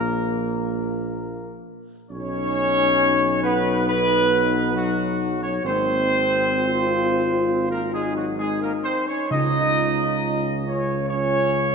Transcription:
Already playing: tuba A#1, french horn section A#3, trombone section A#3, trumpet section A#4
2.11 tuba B1, french horn section F#3 D#4, trombone section C#4, trumpet section C#5
3.43 trombone section B3, trumpet section B4
3.86 trombone section B3, trumpet section B4
4.74 trombone section F#3, trumpet section F#4
5.42 trombone section C#4, trumpet section C#5
5.64 tuba G#1, french horn section A#3 D#4, trombone section C4, trumpet section C5
6.55 french horn section F4
7.69 trombone section A#3, trumpet section A#4
7.92 trombone section G#3, french horn section D#4, trumpet section G#4
8.15 trombone section F#3, trumpet section F#4
8.38 trombone section G#3, french horn section D#4, trumpet section G#4
8.61 trombone section A#3, trumpet section A#4
8.83 trombone section C4, trumpet section C5
9.07 trombone section C#4, trumpet section C#5
9.30 tuba C#2, timpani C#3, french horn section C#4 F4, trombone section D#4, trumpet section D#5
10.66 trombone section C#4, trumpet section C#5
11.09 trombone section C#4, trumpet section C#5

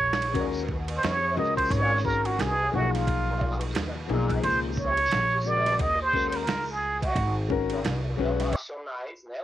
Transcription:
Already playing: upright bass A#1, muted trumpet C#5
0.13 snare
0.22 ride
0.32 upright bass D#2, grand piano G#3 C#4 F#4 A#4, kick, ride
0.69 kick
0.88 ride
0.97 muted trumpet C5
1.03 upright bass F2, muted trumpet C#5, snare, hi-hat pedal, ride
1.35 upright bass C#2, grand piano G#3 C#4 F#4 A#4, muted trumpet D#5
1.57 muted trumpet C5, kick, ride
1.70 upright bass G#1, muted trumpet C#5, kick, ride
2.03 grand piano G#3 C#4 F#4 A#4, muted trumpet A#4, kick
2.25 muted trumpet F#4, ride
2.39 upright bass C2, muted trumpet G#4, snare, hi-hat pedal, ride
2.72 upright bass B1, grand piano F3 A#3 D#4 G#4, muted trumpet F#4
2.94 muted trumpet F4, snare, ride
3.07 kick, ride
3.41 kick
3.61 ride
3.75 upright bass D#2, snare, hi-hat pedal, ride
4.08 upright bass B1, grand piano F3 A#3 D#4 G#4
4.30 kick, ride
4.42 upright bass C#2, grand piano F3 A#3 D#4, muted trumpet C5, ride
4.77 muted trumpet C#5, kick
4.97 ride
5.11 upright bass A#1, snare, hi-hat pedal, ride
5.44 grand piano C#3 G#3 F#4 A#4, muted trumpet D5
5.66 snare, ride
5.79 upright bass D#2, muted trumpet D#5, kick, ride
6.02 muted trumpet C5
6.12 grand piano G#3 C#4 F#4 A#4, kick
6.28 muted trumpet C5
6.32 muted trumpet A#4, ride
6.47 upright bass C#2, snare, hi-hat pedal, ride
6.71 muted trumpet G#4
7.02 muted trumpet F#4, kick, ride
7.15 upright bass G#1, kick, ride
7.49 grand piano G#3 C#4 F#4 A#4, kick
7.70 ride
7.85 upright bass C2, snare, hi-hat pedal, ride
8.17 upright bass B1, grand piano G#3 C#4 F#4 B4
8.40 snare, ride
8.53 kick, ride

